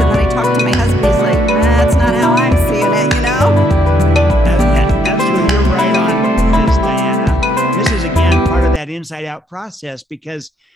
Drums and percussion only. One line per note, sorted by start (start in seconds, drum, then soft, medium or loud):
0.00 muted conga soft
0.00 shaker soft
0.14 kick loud
0.14 shaker soft
0.30 shaker soft
0.44 shaker medium
0.59 claves medium
0.59 shaker soft
0.73 finger snap medium
0.73 kick loud
0.73 shaker soft
0.89 muted conga medium
0.89 shaker soft
1.03 shaker medium
1.19 shaker soft
1.33 kick medium
1.33 shaker soft
1.48 claves medium
1.48 shaker soft
1.63 shaker medium
1.78 shaker soft
1.92 kick medium
1.92 shaker soft
2.07 muted conga medium
2.07 low conga medium
2.07 shaker soft
2.22 high conga medium
2.22 shaker medium
2.37 muted conga soft
2.37 claves medium
2.37 shaker soft
2.52 kick medium
2.52 shaker soft
2.67 shaker soft
2.82 shaker medium
2.97 shaker soft
3.11 finger snap medium
3.11 kick loud
3.11 shaker soft
3.27 claves medium
3.27 shaker soft
3.41 muted conga medium
3.41 shaker medium
3.56 shaker soft
3.71 kick medium
3.71 shaker soft
3.86 shaker soft
4.00 low conga medium
4.00 shaker medium
4.16 claves medium
4.16 shaker soft
4.30 kick medium
4.30 shaker soft
4.45 muted conga soft
4.45 high conga soft
4.45 low conga medium
4.45 shaker soft
4.59 high conga medium
4.59 low conga medium
4.59 shaker medium
4.75 muted conga soft
4.75 shaker soft
4.89 kick medium
4.89 shaker soft
5.06 claves medium
5.06 shaker soft
5.19 high conga soft
5.19 shaker medium
5.35 shaker soft
5.49 finger snap medium
5.49 shaker soft
5.65 muted conga medium
5.65 shaker soft
5.79 shaker medium
5.94 claves medium
5.94 shaker soft
6.09 shaker soft
6.24 shaker soft
6.38 muted conga soft
6.38 shaker medium
6.54 shaker soft
6.68 kick loud
6.68 shaker soft
6.83 shaker soft
6.98 shaker medium
7.13 shaker soft
7.27 kick loud
7.27 shaker soft
7.43 claves medium
7.43 shaker soft
7.57 shaker medium
7.73 shaker soft
7.86 finger snap medium
7.86 kick loud
7.86 shaker soft
8.02 shaker soft
8.16 shaker medium
8.32 claves medium
8.32 shaker soft
8.46 kick loud
8.46 shaker soft
8.61 shaker soft